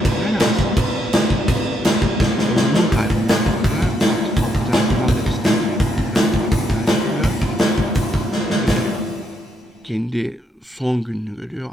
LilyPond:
\new DrumStaff \with { instrumentName = "Drums" } \drummode { \time 4/4 \tempo 4 = 167 <cymc bd>4 <cymc sn>8 bd8 <cymc bd>4 <cymc sn>8 bd8 | <cymc bd>4 <cymc sn>8 bd8 <bd sn>8 sn8 sn8 sn8 | <hho bd>8 bd8 <hho sn>8 bd8 <hho bd>8 bd8 <hho sn>4 | <hho bd>8 bd8 <hho sn>8 bd8 <hho bd>8 bd8 <hho sn>4 |
<hho bd>8 bd8 <hho sn>8 bd8 <hho bd>8 bd8 <hho sn>4 | <hho bd>8 bd8 <hho sn>8 bd8 <hho bd>8 bd8 sn8 sn8 | <hho bd sn>4 r4 r4 r4 | }